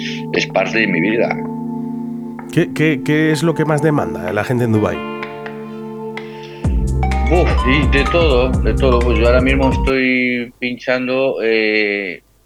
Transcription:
0.00 2.82 D#3 medium
0.00 2.82 A#3 medium
0.00 2.82 C4 medium
0.00 0.95 G4 medium
0.00 6.64 A4 medium
0.00 6.64 A5 medium
0.50 finger snap medium
0.96 2.84 F4 medium
1.45 finger snap medium
2.39 finger snap loud
2.87 6.61 D3 medium
2.87 6.61 A3 medium
2.87 6.61 F4 medium
2.87 6.61 A4 medium
3.33 finger snap loud
4.28 finger snap loud
4.75 5.36 D4 soft
4.95 5.50 F4 soft
5.23 finger snap loud
5.46 finger snap medium
6.17 finger snap loud
6.64 9.90 C2 medium
6.64 9.90 D#3 medium
6.64 9.90 C4 medium
6.64 9.90 G4 medium
6.64 9.90 A#4 medium
6.64 kick loud
6.64 shaker medium
6.88 cabasa medium
6.88 shaker medium
7.03 7.27 G5 medium
7.11 7.73 D#4 medium
7.11 finger snap loud
7.11 shaker medium
7.26 claves medium
7.32 7.87 G4 medium
7.32 cabasa medium
7.50 kick medium
7.50 shaker soft
7.58 8.20 D4 medium
7.58 7.83 C6 medium
7.58 shaker medium
7.74 claves soft
7.79 8.34 F4 medium
7.79 kick loud
7.79 cabasa medium
7.93 8.49 G4 medium
7.97 shaker medium
8.06 8.31 D#6 medium
8.06 finger snap loud
8.06 shaker medium
8.21 kick loud
8.21 claves medium
8.30 cabasa medium
8.54 kick loud
8.54 shaker medium
8.78 cabasa medium
8.78 shaker medium
8.92 9.57 C6 medium
9.01 finger snap loud
9.01 shaker medium
9.16 claves medium
9.25 cabasa medium
9.39 kick medium
9.39 shaker soft
9.49 shaker medium
9.63 9.90 A#5 medium
9.71 kick loud
9.71 cabasa medium

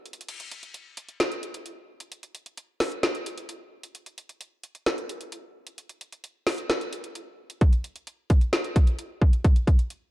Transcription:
0.06 closed hi-hat soft
0.13 closed hi-hat medium
0.21 closed hi-hat medium
0.28 closed hi-hat medium
0.28 crash medium
0.40 closed hi-hat medium
0.51 closed hi-hat medium
0.63 closed hi-hat medium
0.74 closed hi-hat medium
0.97 closed hi-hat medium
1.09 closed hi-hat soft
1.20 snare loud
1.20 closed hi-hat medium
1.32 closed hi-hat soft
1.43 closed hi-hat medium
1.54 closed hi-hat medium
1.66 closed hi-hat medium
2.00 closed hi-hat medium
2.12 closed hi-hat medium
2.23 closed hi-hat medium
2.35 closed hi-hat medium
2.46 closed hi-hat medium
2.57 closed hi-hat medium
2.80 snare medium
2.80 open hi-hat medium
2.92 closed hi-hat soft
3.03 snare loud
3.03 closed hi-hat medium
3.15 closed hi-hat soft
3.26 closed hi-hat medium
3.38 closed hi-hat medium
3.49 closed hi-hat medium
3.83 closed hi-hat medium
3.95 closed hi-hat medium
4.06 closed hi-hat medium
4.18 closed hi-hat medium
4.29 closed hi-hat medium
4.41 closed hi-hat medium
4.63 closed hi-hat medium
4.75 closed hi-hat soft
4.86 snare loud
4.86 closed hi-hat medium
4.98 closed hi-hat soft
5.09 closed hi-hat medium
5.21 closed hi-hat medium
5.32 closed hi-hat medium
5.67 closed hi-hat medium
5.78 closed hi-hat medium
5.89 closed hi-hat medium
6.01 closed hi-hat medium
6.12 closed hi-hat medium
6.24 closed hi-hat medium
6.47 snare medium
6.47 open hi-hat medium
6.58 closed hi-hat soft
6.70 snare loud
6.70 closed hi-hat medium
6.81 closed hi-hat soft
6.93 closed hi-hat medium
7.04 closed hi-hat medium
7.15 closed hi-hat medium
7.50 closed hi-hat medium
7.61 kick loud
7.61 closed hi-hat medium
7.73 closed hi-hat medium
7.84 closed hi-hat medium
7.96 closed hi-hat medium
8.07 closed hi-hat medium
8.30 kick medium
8.30 closed hi-hat medium
8.41 closed hi-hat soft
8.53 snare loud
8.53 closed hi-hat medium
8.64 closed hi-hat soft
8.76 kick loud
8.76 closed hi-hat medium
8.87 closed hi-hat medium
8.99 closed hi-hat medium
9.21 kick loud
9.33 closed hi-hat medium
9.44 kick loud
9.44 closed hi-hat medium
9.56 closed hi-hat medium
9.67 kick medium
9.67 closed hi-hat medium
9.79 closed hi-hat medium
9.90 closed hi-hat medium

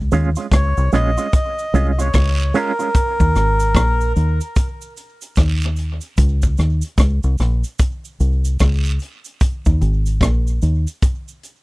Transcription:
0.12 0.35 D#2 medium
0.12 0.28 G#3 medium
0.12 0.29 C#4 medium
0.12 0.29 F4 medium
0.12 closed hi-hat medium
0.12 cabasa medium
0.36 0.46 G#3 soft
0.36 0.45 C#4 soft
0.36 0.45 F4 medium
0.36 closed hi-hat medium
0.36 cabasa medium
0.52 0.75 C#2 medium
0.52 0.91 C#5 loud
0.52 kick loud
0.52 cross-stick loud
0.52 closed hi-hat loud
0.52 cabasa medium
0.77 0.92 C2 medium
0.77 cabasa medium
0.92 1.16 A#1 medium
0.92 1.09 G#3 medium
0.92 1.10 C#4 medium
0.92 1.10 F4 medium
0.92 1.34 D#5 loud
0.92 cross-stick medium
0.92 closed hi-hat medium
0.92 cabasa soft
1.18 1.26 G#3 medium
1.18 1.26 C#4 medium
1.18 1.26 F4 medium
1.18 closed hi-hat medium
1.18 cabasa medium
1.33 1.87 D#5 loud
1.33 kick loud
1.33 closed hi-hat medium
1.33 cabasa medium
1.59 cabasa medium
1.74 2.11 C2 medium
1.74 1.90 G#3 medium
1.74 1.91 C#4 medium
1.74 1.91 F4 medium
1.74 closed hi-hat medium
1.74 cabasa medium
1.91 1.99 D#5 medium
1.99 2.07 G#3 medium
1.99 2.07 C#4 medium
1.99 2.06 F4 medium
1.99 2.57 C#5 medium
1.99 closed hi-hat medium
1.99 cabasa medium
2.14 2.51 C#2 medium
2.14 kick loud
2.14 cross-stick loud
2.14 closed hi-hat medium
2.14 cabasa medium
2.14 long guiro medium
2.39 cabasa medium
2.54 2.71 G#3 medium
2.54 2.71 C#4 medium
2.54 2.72 F4 medium
2.54 4.13 A#4 loud
2.54 closed hi-hat medium
2.54 cabasa soft
2.79 2.88 G#3 medium
2.79 2.88 C#4 medium
2.79 2.87 F4 medium
2.79 closed hi-hat soft
2.79 cabasa medium
2.94 kick loud
2.94 closed hi-hat loud
2.94 cabasa medium
3.20 3.34 D#2 medium
3.20 kick medium
3.20 cabasa medium
3.35 3.73 G#1 medium
3.35 cross-stick medium
3.35 closed hi-hat medium
3.35 cabasa medium
3.60 closed hi-hat medium
3.60 cabasa medium
3.75 4.12 A#1 medium
3.75 kick loud
3.75 cross-stick loud
3.75 closed hi-hat medium
3.75 cabasa medium
4.01 cabasa medium
4.16 4.39 D#2 medium
4.16 closed hi-hat medium
4.16 cabasa medium
4.41 closed hi-hat medium
4.41 cabasa medium
4.56 kick loud
4.56 closed hi-hat medium
4.56 cabasa medium
4.81 cabasa medium
4.97 closed hi-hat medium
4.97 cabasa medium
5.21 closed hi-hat medium
5.21 cabasa medium
5.36 5.99 D#2 medium
5.36 kick loud
5.36 cross-stick medium
5.36 closed hi-hat medium
5.36 cabasa medium
5.36 long guiro medium
5.61 cabasa medium
5.76 closed hi-hat medium
5.76 cabasa soft
6.01 closed hi-hat soft
6.01 cabasa medium
6.17 6.55 C#2 loud
6.17 kick loud
6.17 closed hi-hat loud
6.17 cabasa medium
6.42 kick medium
6.42 cabasa medium
6.57 6.81 D#2 medium
6.57 cross-stick medium
6.57 closed hi-hat medium
6.57 cabasa soft
6.82 closed hi-hat medium
6.82 cabasa medium
6.98 7.21 C#2 medium
6.98 kick loud
6.98 cross-stick loud
6.98 closed hi-hat loud
6.98 cabasa medium
7.23 7.38 C2 medium
7.23 cabasa medium
7.38 7.62 A#1 medium
7.38 cross-stick medium
7.38 closed hi-hat medium
7.38 cabasa medium
7.64 closed hi-hat medium
7.64 cabasa medium
7.79 kick loud
7.79 closed hi-hat medium
7.79 cabasa medium
8.05 cabasa medium
8.20 8.57 C2 medium
8.20 closed hi-hat medium
8.20 cabasa medium
8.45 closed hi-hat medium
8.45 cabasa medium
8.59 8.97 C#2 medium
8.59 kick loud
8.59 cross-stick medium
8.59 closed hi-hat medium
8.59 cabasa medium
8.59 long guiro medium
8.85 cabasa medium
8.99 closed hi-hat medium
8.99 cabasa soft
9.25 closed hi-hat medium
9.25 cabasa medium
9.41 kick loud
9.41 closed hi-hat loud
9.41 cabasa medium
9.66 9.80 D#2 medium
9.66 kick medium
9.66 cabasa medium
9.81 10.18 G#1 loud
9.81 closed hi-hat medium
9.81 cabasa soft
10.06 closed hi-hat medium
10.06 cabasa medium
10.21 10.58 A#1 medium
10.21 kick loud
10.21 cross-stick loud
10.21 closed hi-hat loud
10.21 cabasa medium
10.47 cabasa medium
10.62 10.85 D#2 medium
10.62 closed hi-hat medium
10.62 cabasa medium
10.87 closed hi-hat medium
10.87 cabasa medium
11.02 kick loud
11.02 closed hi-hat medium
11.02 cabasa medium
11.28 cabasa medium
11.43 closed hi-hat medium
11.43 cabasa medium

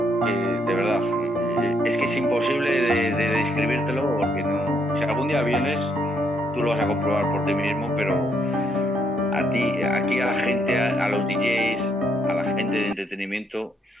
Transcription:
0.00 0.18 A#2 medium
0.00 0.35 F3 soft
0.00 0.24 D4 medium
0.00 0.34 D5 medium
0.00 0.21 F5 medium
0.00 0.24 C6 medium
0.21 1.51 A#2 medium
0.21 0.57 F5 medium
0.21 2.85 D6 soft
0.21 2.86 F6 soft
0.27 2.88 C7 soft
0.44 0.79 D4 soft
0.44 0.79 D5 soft
0.67 1.02 F3 soft
0.67 1.02 C6 soft
0.89 1.24 D4 soft
0.89 1.24 D5 medium
1.12 1.47 C6 medium
1.35 1.70 F3 soft
1.35 1.70 D5 medium
1.57 2.86 A#2 medium
1.57 1.92 F5 medium
1.79 2.14 D4 soft
1.79 2.14 D5 soft
2.01 2.36 F3 soft
2.01 2.36 C6 medium
2.23 2.59 D4 soft
2.23 2.58 D5 medium
2.45 2.81 C6 medium
2.68 2.90 F3 soft
2.68 2.90 D5 soft
2.90 4.19 G2 medium
2.90 3.25 F5 medium
3.13 3.47 D3 medium
3.13 3.47 D5 soft
3.35 3.70 D4 soft
3.35 3.70 A#5 medium
3.56 3.91 D3 soft
3.56 3.91 D5 soft
3.78 4.13 A#5 medium
4.01 4.36 D3 medium
4.01 4.36 D5 medium
4.22 5.48 G2 medium
4.22 4.57 F5 medium
4.44 4.79 D4 soft
4.44 4.79 D5 medium
4.67 5.01 D3 soft
4.67 5.01 A#5 medium
4.89 5.23 D4 medium
4.89 5.23 D5 soft
5.11 5.44 A#5 medium
5.32 5.66 D3 soft
5.32 5.66 D5 soft
5.53 6.78 G2 medium
5.53 5.87 F5 medium
5.74 6.08 D4 soft
5.74 6.08 D5 medium
5.96 6.30 D3 soft
5.96 6.30 A#5 soft
6.16 6.51 D4 soft
6.16 6.51 D5 medium
6.38 6.73 A#5 soft
6.59 6.94 D3 soft
6.59 6.94 D5 medium
6.81 8.07 G2 medium
6.81 7.16 F5 medium
7.02 7.37 D4 soft
7.02 7.37 D5 medium
7.22 7.58 D3 medium
7.22 7.59 A#5 medium
7.45 7.81 D4 medium
7.45 7.81 D5 medium
7.67 8.02 A#5 medium
7.88 8.10 D3 soft
7.88 8.10 D5 soft
8.09 9.34 C3 medium
8.09 8.44 D#5 medium
8.32 8.66 G3 soft
8.32 8.66 D5 medium
8.53 8.87 D4 soft
8.53 8.88 G5 medium
8.74 9.09 G3 soft
8.74 9.08 D5 soft
8.95 9.30 D#4 soft
8.95 9.30 G5 medium
9.18 9.52 G3 medium
9.18 9.52 D5 medium
9.39 10.65 C3 medium
9.39 9.74 D#5 medium
9.61 9.95 D4 soft
9.61 9.95 D5 medium
9.82 10.17 G3 medium
9.82 10.17 G5 medium
10.03 10.38 D4 soft
10.03 10.38 D5 medium
10.25 10.60 D#4 soft
10.25 10.60 G5 medium
10.46 10.82 G3 soft
10.46 10.81 D5 soft
10.68 11.96 C3 medium
10.68 11.04 D#5 medium
10.90 11.26 D4 soft
10.90 11.26 D5 soft
11.12 11.48 G3 soft
11.12 11.48 G5 soft
11.35 11.70 D4 soft
11.35 11.70 D5 soft
11.57 11.92 D#4 soft
11.57 11.92 G5 medium
11.79 12.15 G3 soft
11.79 12.14 D5 soft
12.01 12.93 C3 medium
12.01 12.37 D#5 medium
12.24 12.59 D4 soft
12.24 12.59 D5 medium
12.46 12.81 G3 soft
12.46 12.81 G5 medium
12.68 12.93 D4 soft
12.68 12.93 D5 medium

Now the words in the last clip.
que, de verdad, es que es imposible de, describírtelo porque no. Si algún día vienes, tú lo vas a comprobar por ti mismo, pero a ti, aquí a la gente, a, los DJs, a la gente de entretenimiento,